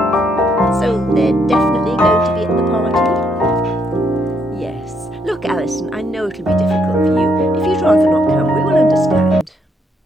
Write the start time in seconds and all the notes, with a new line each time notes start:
Already playing: F3 A3 D4 G4 C5 D5 E5 F5 G5 A5 A#5 C6 D6 E6
0.13 D5 G5 A#5 D6
0.37 A#4 E5 G5 A#5
0.58 C2 C5 F5 A5 C6
1.07 D#3 A#3 D4 G4
1.53 D5 G5 A#5 D6
1.99 F2 D#5 A5 C6 D#6
2.49 F3 A#3 C4 G4
2.94 C5 F5 A5 C6
3.40 A#1 A#4 E5 G5 A#5
3.92 F3 C4 D4 G4
5.43 F3 C4 D4 G4
6.46 F#2 D#5
6.71 G#5
6.94 D#4 A#4
7.17 A#5
7.39 C#4 A#4
7.62 G#5
7.84 D#4 D#5
8.07 A#5
8.26 C#3 D#5
8.49 A#5
8.71 D#4 D#5
8.92 G#5
9.11 F#2 C#5
9.31 D#5